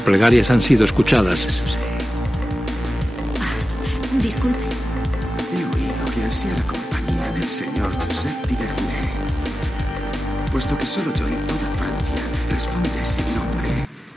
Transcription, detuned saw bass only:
0, 0, Header, 1, 2, 480
1, 0, Start_track
1, 0, Tempo, 338983
1, 430, Time_signature, 4, 2, 24, 8
1, 19612, End_track
2, 0, Start_track
2, 0, Title_t, "Detuned saw bass"
2, 0, Program_c, 0, 39
2, 430, Note_on_c, 0, 31, 96
2, 1611, Note_off_c, 0, 31, 0
2, 1630, Note_on_c, 0, 38, 100
2, 1851, Note_off_c, 0, 38, 0
2, 1870, Note_on_c, 0, 34, 98
2, 3771, Note_off_c, 0, 34, 0
2, 3790, Note_on_c, 0, 34, 98
2, 4251, Note_off_c, 0, 34, 0
2, 4270, Note_on_c, 0, 33, 96
2, 5451, Note_off_c, 0, 33, 0
2, 5470, Note_on_c, 0, 28, 94
2, 5691, Note_off_c, 0, 28, 0
2, 5710, Note_on_c, 0, 33, 99
2, 7611, Note_off_c, 0, 33, 0
2, 8111, Note_on_c, 0, 33, 98
2, 9291, Note_off_c, 0, 33, 0
2, 11950, Note_on_c, 0, 31, 100
2, 13131, Note_off_c, 0, 31, 0
2, 13150, Note_on_c, 0, 38, 96
2, 13371, Note_off_c, 0, 38, 0
2, 13390, Note_on_c, 0, 31, 100
2, 15291, Note_off_c, 0, 31, 0
2, 15790, Note_on_c, 0, 31, 96
2, 16971, Note_off_c, 0, 31, 0
2, 16990, Note_on_c, 0, 38, 98
2, 17211, Note_off_c, 0, 38, 0
2, 17230, Note_on_c, 0, 34, 100
2, 19131, Note_off_c, 0, 34, 0
2, 19150, Note_on_c, 0, 34, 101
2, 19611, Note_off_c, 0, 34, 0
2, 19612, End_track
0, 0, End_of_file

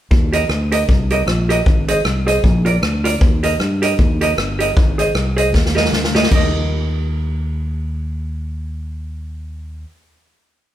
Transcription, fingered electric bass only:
0, 0, Header, 1, 2, 480
1, 0, Start_track
1, 0, Key_signature, -3, "major"
1, 0, Tempo, 386598
1, 144, Time_signature, 4, 2, 24, 8
1, 13343, End_track
2, 0, Start_track
2, 0, Title_t, "Fingered electric bass"
2, 0, Program_c, 0, 33
2, 134, Note_on_c, 0, 39, 97
2, 546, Note_off_c, 0, 39, 0
2, 611, Note_on_c, 0, 38, 96
2, 1025, Note_off_c, 0, 38, 0
2, 1100, Note_on_c, 0, 36, 89
2, 1510, Note_off_c, 0, 36, 0
2, 1568, Note_on_c, 0, 34, 83
2, 1984, Note_off_c, 0, 34, 0
2, 2063, Note_on_c, 0, 32, 94
2, 2474, Note_off_c, 0, 32, 0
2, 2541, Note_on_c, 0, 36, 86
2, 2954, Note_off_c, 0, 36, 0
2, 3027, Note_on_c, 0, 34, 106
2, 3437, Note_off_c, 0, 34, 0
2, 3499, Note_on_c, 0, 38, 92
2, 3914, Note_off_c, 0, 38, 0
2, 3990, Note_on_c, 0, 39, 102
2, 4400, Note_off_c, 0, 39, 0
2, 4466, Note_on_c, 0, 43, 86
2, 4879, Note_off_c, 0, 43, 0
2, 4952, Note_on_c, 0, 39, 100
2, 5363, Note_off_c, 0, 39, 0
2, 5433, Note_on_c, 0, 31, 96
2, 5844, Note_off_c, 0, 31, 0
2, 5920, Note_on_c, 0, 32, 92
2, 6329, Note_off_c, 0, 32, 0
2, 6393, Note_on_c, 0, 36, 89
2, 6876, Note_off_c, 0, 36, 0
2, 6876, Note_on_c, 0, 39, 109
2, 7287, Note_off_c, 0, 39, 0
2, 7353, Note_on_c, 0, 38, 82
2, 7765, Note_off_c, 0, 38, 0
2, 7838, Note_on_c, 0, 39, 80
2, 12214, Note_off_c, 0, 39, 0
2, 13343, End_track
0, 0, End_of_file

